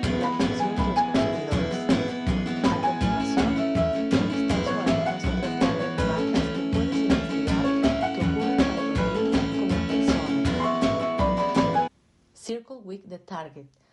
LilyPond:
<<
  \new Staff \with { instrumentName = "Upright piano" } { \time 4/4 \key e \major \tempo 4 = 161 r8 b''4 gis''8 b''8 gis''8 <gis' e''>4~ | <gis' e''>2 r4 b''8 <g'' gis''>8~ | <g'' gis''>4 fis''8 e''8 e''8 r4. | r8 cis''8 e''8 <f'' fis''>4. cis''8 cis''8 |
b'8 a'2. r8 | r8 cis''8 e''8 <f'' fis''>4. cis''8 cis''8 | b'8 <cis' a'>2. r8 | r8 <e'' c''' cis'''>8 <e'' cis'''>8 <e'' cis'''>8 <d'' b''>8 <d'' b''>8 <d'' b''>8 <b' gis''>8 | }
  \new Staff \with { instrumentName = "Steel-string acoustic guitar" } { \time 4/4 \key e \major <e, b, e gis b e'>8 <e gis b e'>8 <e, b, e gis b e'>8 <e gis b e'>8 <e gis b e'>8 <e gis b e'>8 <e, b, e gis b e'>8 <e gis b e'>8 | <e, b, e gis b e'>8 <e gis b e'>8 <e, b, e gis b e'>8 <e gis b e'>8 <e gis b e'>8 <e gis b e'>8 <e, b, e gis b e'>8 <e gis b e'>8 | <a, e a cis' e'>8 <a cis' e'>8 <a, e a cis' e'>8 <a cis' e'>8 <e a cis' e'>8 <a cis' e'>8 <a, e a cis' e'>8 <a cis' e'>8 | <e, b, e gis b e'>8 <e gis b e'>8 <e, b, e gis b e'>8 <e gis b e'>8 <e gis b e'>8 <e gis b e'>8 <e, b, e gis b e'>8 <e gis b e'>8 |
<a, e a cis' e'>8 <a cis' e'>8 <a, e a cis' e'>8 <a cis' e'>8 <e a cis' e'>8 <a cis' e'>8 <a, e a cis' e'>8 <a cis' e'>8 | <a, e a cis' e'>8 <a cis' e'>8 <a, e a cis' e'>8 <a cis' e'>8 <e a cis' e'>8 <a cis' e'>8 <a, e a cis' e'>8 <a cis' e'>8 | <a, e a cis' e'>8 <a cis' e'>8 <a, e a cis' e'>8 <a cis' e'>8 <e a cis' e'>8 <a cis' e'>8 <a, e a cis' e'>8 <a cis' e'>8 | <e, b, e gis b e'>8 <e gis b e'>8 <e, b, e gis b e'>8 <e gis b e'>8 <e gis b e'>8 <e gis b e'>8 <e, b, e gis b e'>8 <e gis b e'>8 | }
  \new Staff \with { instrumentName = "Upright bass" } { \clef bass \time 4/4 \key e \major e,,8 r8 gis,,8 r8 b,,8 r8 gis,,8 r8 | e,,8 r8 gis,,8 r8 b,,8 r8 gis,,8 r8 | a,,8 r8 cis,8 r8 e,8 r8 fis,,8 r8 | e,,8 r8 gis,,8 r8 b,,8 r8 gis,,8 r8 |
a,,8 r8 cis,8 r8 e,8 r8 cis,8 r8 | a,,8 r8 cis,8 r8 e,8 r8 cis,8 r8 | a,,8 r8 cis,8 r8 e,8 r8 cis,8 r8 | e,,8 r8 gis,,8 r8 b,,8 r8 gis,,8 r8 | }
  \new DrumStaff \with { instrumentName = "Drums" } \drummode { \time 4/4 <bd sn>8 sn16 sn16 <hhp sn>8 sn8 <bd sn>8 sn8 <hhp sn>8 sn8 | <bd sn>8 sn8 <hhp sn>8 sn8 <bd sn>8 sn16 sn16 <hhp sn>8 sn8 | <bd sn>8 sn16 sn16 <hhp sn>8 sn8 <bd sn>8 sn8 <hhp sn>8 sn8 | <bd sn>8 sn16 sn16 <hhp sn>8 sn8 <bd sn>8 sn8 <hhp sn>8 sn8 |
<bd sn>8 sn16 sn16 <hhp sn>8 sn8 <bd sn>8 sn8 <hhp sn>8 sn8 | <bd sn>8 sn16 sn16 <hhp sn>8 sn8 <bd sn>8 sn8 <hhp sn>8 sn8 | <bd sn>8 sn16 sn16 <hhp sn>8 sn8 <bd sn>8 sn16 sn16 <hhp sn>8 sn8 | <bd sn>8 sn16 sn16 <hhp sn>8 sn8 <bd sn>8 sn16 sn16 <hhp sn>8 sn8 | }
>>